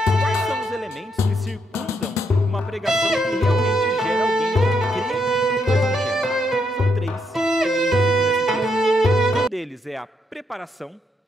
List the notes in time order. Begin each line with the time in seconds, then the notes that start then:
Already playing: A4
0.06 riq, darbuka dum
0.20 riq, darbuka ka
0.34 riq, darbuka tek
0.48 riq
0.62 riq
0.91 riq, darbuka ka
1.18 riq, darbuka dum
1.47 riq, darbuka ka
1.74 riq, darbuka tek
1.88 riq, darbuka ka
2.03 riq
2.16 riq, darbuka ka
2.30 darbuka dum
2.59 darbuka tek
2.73 darbuka ka
2.87 E4 E5, darbuka ka
2.95 E4
3.02 E4
3.10 E4
3.15 E4 C5, darbuka ka
3.25 E4
3.32 E4
3.42 B3 B4, darbuka dum
3.51 A3
3.58 B3
3.71 darbuka ka
3.99 A3 A4, darbuka tek
4.14 darbuka ka
4.53 B3 B4, darbuka dum
4.65 C4
4.72 B3
4.82 A4, darbuka tek
4.98 darbuka ka
5.10 B3 B4, darbuka ka
5.20 B3
5.27 B3
5.35 B3
5.40 B3, darbuka ka
5.50 B3
5.57 B3
5.66 C4 C5, darbuka dum
5.75 D4
5.82 C4
5.94 D5, darbuka ka
6.23 C4 C5, darbuka tek
6.38 darbuka ka
6.52 B3 B4
6.79 darbuka dum
7.08 darbuka tek
7.22 darbuka ka
7.35 E4 E5, darbuka ka
7.64 C5, darbuka ka
7.92 B3 B4, darbuka dum
8.21 darbuka ka
8.48 A3 A4, darbuka tek
8.56 B4
8.62 A3 A4, darbuka ka
9.05 B3 B4, darbuka dum
9.33 B3 B4, darbuka tek